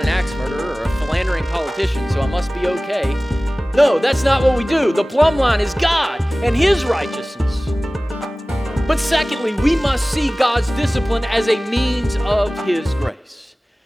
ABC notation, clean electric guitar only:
X:1
M:4/4
L:1/16
Q:"Swing 16ths" 1/4=110
K:Gm
V:1 name="Clean electric guitar"
[B,G] z [DB] z [Gd] z [DB] z2 [DB] [Ec] z [Gd] z [DB] [Ec] | [B,G] z [DB] z [Gd] z [DB] z2 [DB] [Ec] z [Gd] z [EB] [Ec] | [CG] z [DB] z [Ec] z [DB] z2 [DB] [Ec] z [Gd] z [DB] [Ec] | [DG] z [CA] z [Gd] z [CA] z2 [CA] [Ec] z [Gd] z [CA] [Ec] |
[B,G] z [DB] z [Gd] z [DB] z2 [DB] [Ec] z [Gd] z [DB] [Ec] | [B,G] z [DB] z [Gd] z [DB] z2 [DB] [Ec] z [Gd] z [EB] [Ec] |]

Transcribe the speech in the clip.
an axe murderer or a philandering politician, so I must be okay. No, that's not what we do. The plumb line is God and His righteousness. But secondly, we must see God's discipline as a means of His grace.